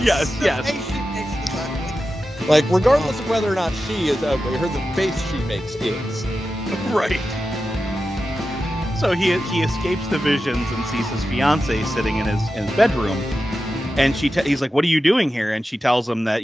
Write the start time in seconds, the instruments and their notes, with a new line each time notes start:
0.03 distorted electric guitar C3, kick
0.24 distorted electric guitar A2, kick, open hi-hat
0.67 snare, clap, open hi-hat
0.89 distorted electric guitar G2, lead electric guitar A5, kick
1.13 open hi-hat
1.31 distorted electric guitar C3, lead electric guitar G5, kick
1.52 snare, clap, open hi-hat
1.57 lead electric guitar E5
1.75 distorted electric guitar E3, lead electric guitar G5, kick
1.96 distorted electric guitar A2, kick, open hi-hat
2.00 lead electric guitar E5
2.23 lead electric guitar C5
2.38 distorted electric guitar C3, lead electric guitar A4, snare, clap, open hi-hat
2.62 distorted electric guitar A2, lead electric guitar A4
2.82 distorted electric guitar A2, kick, open hi-hat
3.22 distorted electric guitar G2, clap, open hi-hat
3.27 snare
3.46 muted distorted electric guitar stroke
3.67 distorted electric guitar A2, kick, crash
4.10 snare, clap, open hi-hat
4.31 distorted electric guitar G2, lead electric guitar C6, kick
4.54 lead electric guitar A5, open hi-hat
4.72 distorted electric guitar C3, lead electric guitar G5, kick
4.94 lead electric guitar E5, snare, clap, open hi-hat
5.16 distorted electric guitar E3, lead electric guitar C5, kick
5.38 distorted electric guitar A2, lead electric guitar A4, kick, open hi-hat
5.59 lead electric guitar A4
5.80 distorted electric guitar C3, snare, clap, open hi-hat
6.02 distorted electric guitar A2
6.24 distorted electric guitar A2, kick, open hi-hat
6.46 clap
6.66 distorted electric guitar G2, lead electric guitar C5, snare, clap, open hi-hat
6.89 lead electric guitar A4, muted distorted electric guitar stroke
7.09 distorted electric guitar A2, lead electric guitar C5, kick, crash
7.33 lead electric guitar E5
7.52 lead electric guitar C5, snare, clap, open hi-hat
7.74 distorted electric guitar G2, lead electric guitar E5, kick
7.96 lead electric guitar G5, open hi-hat
8.17 distorted electric guitar C3, lead electric guitar E5, kick
8.37 lead electric guitar G5, snare, clap, open hi-hat
8.61 distorted electric guitar E3, lead electric guitar A5, kick
8.82 distorted electric guitar A2, lead electric guitar G5, kick, open hi-hat
9.08 lead electric guitar A5
9.24 distorted electric guitar C3, snare, clap, open hi-hat
9.30 lead electric guitar C6
9.48 distorted electric guitar A2, lead electric guitar A5
9.68 distorted electric guitar A2, lead electric guitar C6, kick, open hi-hat
10.11 distorted electric guitar G2, lead electric guitar C6, snare, clap, open hi-hat
10.34 lead electric guitar C#6, muted distorted electric guitar stroke
10.54 distorted electric guitar A2, kick, crash
10.97 snare, clap, open hi-hat
11.19 distorted electric guitar G2, kick
11.40 open hi-hat
11.61 distorted electric guitar C3, kick
11.82 lead electric guitar C6, snare, clap, open hi-hat
12.04 distorted electric guitar E3, lead electric guitar A5, kick
12.24 distorted electric guitar A2, lead electric guitar G5, kick, open hi-hat
12.47 lead electric guitar E5
12.67 distorted electric guitar C3, lead electric guitar C5, snare, clap, open hi-hat
12.89 distorted electric guitar C3, lead electric guitar A4, kick
13.10 lead electric guitar G4, open hi-hat
13.32 distorted electric guitar A2, lead electric guitar E4, kick, clap
13.52 lead electric guitar E4, snare, clap, open hi-hat
13.74 distorted electric guitar C3, snare
13.85 floor tom
13.95 distorted electric guitar A2 E3 A3, kick, snare, ride
14.18 ride
14.39 snare, clap, ride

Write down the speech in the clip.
Yes, The yes. face she makes is ugly. like regardless Oh. of whether or not she is ugly her the face she makes is right. So he he escapes the visions and sees his fiance sitting in his in his bedroom, and she te- he's like, "What are you doing here?" And she tells him that